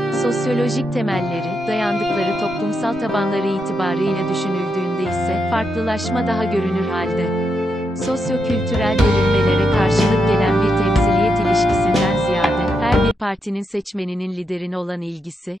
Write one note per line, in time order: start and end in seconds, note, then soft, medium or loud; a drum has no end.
0.00 1.08 A#2 soft
0.00 1.09 D3 medium
0.00 0.12 F3 soft
0.00 0.13 A#3 soft
0.00 1.08 A#3 medium
0.00 0.13 D4 soft
0.00 1.08 F4 medium
0.00 0.85 G4 medium
0.12 1.09 F3 soft
0.12 1.09 A#3 soft
0.12 1.09 D4 soft
1.11 5.01 C3 soft
1.11 5.01 D#3 medium
1.11 5.01 C4 medium
1.11 2.56 F4 medium
1.11 5.02 G4 medium
2.09 3.05 G3 soft
2.09 3.05 C4 soft
2.09 3.06 D#4 soft
2.59 3.05 D#4 medium
3.08 4.04 G3 soft
3.08 4.04 C4 soft
3.08 4.05 D#4 soft
3.08 3.55 G4 medium
3.58 5.08 G4 medium
4.06 5.02 G3 soft
4.06 5.03 C4 soft
4.06 5.03 D#4 soft
5.05 8.95 F2 soft
5.05 8.95 F3 medium
5.05 8.95 C4 medium
5.05 5.55 F4 medium
5.05 8.95 A4 medium
5.55 6.07 D#4 medium
6.04 6.99 F3 soft
6.04 6.99 A3 soft
6.04 7.00 C4 soft
6.04 6.56 F4 medium
6.54 7.05 G4 medium
7.01 7.97 F3 soft
7.01 7.97 A3 soft
7.01 7.97 C4 soft
7.01 7.85 A4 medium
7.99 8.95 F3 soft
7.99 8.95 A3 soft
7.99 8.95 C4 soft
7.99 9.01 C5 medium
7.99 snare soft
8.25 high tom medium
8.50 mid tom medium
8.74 floor tom medium
8.98 9.69 G1 loud
8.98 9.96 G2 medium
8.98 9.96 D3 medium
8.98 9.96 F3 medium
8.98 9.95 G3 medium
8.98 9.97 A#3 medium
8.98 9.97 D4 medium
8.98 13.11 G4 medium
8.98 9.97 G4 medium
8.98 9.75 A#4 loud
8.98 12.88 F5 medium
8.98 13.11 G5 medium
8.98 kick medium
8.98 floor tom medium
8.98 crash medium
9.48 10.44 D4 medium
9.73 12.44 A1 medium
9.73 10.49 A4 medium
9.73 floor tom medium
9.97 10.46 G2 medium
9.97 10.47 D3 medium
9.97 10.45 F3 medium
9.97 10.93 G3 medium
9.97 10.45 A#3 medium
9.97 10.46 D4 medium
9.97 10.47 G4 medium
9.97 snare loud
10.46 10.71 F3 medium
10.46 10.71 A#3 medium
10.46 11.43 D4 medium
10.46 10.70 D4 medium
10.46 10.99 G4 medium
10.46 10.69 G4 medium
10.71 11.20 F3 soft
10.71 11.20 A#3 soft
10.71 11.19 D4 soft
10.71 11.18 G4 soft
10.95 11.92 G3 medium
10.95 11.44 F4 medium
10.95 kick medium
10.95 floor tom medium
11.20 11.43 F3 soft
11.20 11.44 A#3 soft
11.20 11.45 D4 soft
11.20 11.45 G4 soft
11.44 11.69 F3 medium
11.44 11.70 A#3 medium
11.44 12.41 D4 soft
11.44 11.69 D4 medium
11.44 11.96 F4 medium
11.44 11.69 G4 medium
11.69 11.94 F3 soft
11.69 11.94 A#3 soft
11.69 11.94 D4 soft
11.69 11.94 G4 soft
11.69 floor tom medium
11.93 12.19 G2 medium
11.93 12.19 D3 medium
11.93 12.19 F3 medium
11.93 12.89 G3 soft
11.93 12.18 A#3 medium
11.93 12.18 D4 medium
11.93 12.17 G4 medium
11.93 12.66 C5 medium
11.93 snare loud
12.18 12.41 F3 soft
12.18 12.43 A#3 medium
12.18 12.43 D4 soft
12.18 12.43 G4 medium
12.42 12.89 D2 medium
12.42 12.68 F3 medium
12.42 12.68 A#3 medium
12.42 12.91 D4 medium
12.42 12.68 D4 medium
12.42 12.67 G4 medium
12.68 12.93 F3 soft
12.68 12.92 A#3 soft
12.68 12.93 D4 soft
12.68 12.93 G4 medium
12.68 floor tom medium
12.92 13.11 G1 loud
12.92 13.11 G2 medium
12.92 13.11 D#3 medium
12.92 13.11 G3 medium
12.92 13.11 A#3 medium
12.92 13.11 D#4 medium
12.92 13.11 G4 medium
12.92 13.11 A#4 loud
12.92 13.11 D#5 medium
12.92 floor tom medium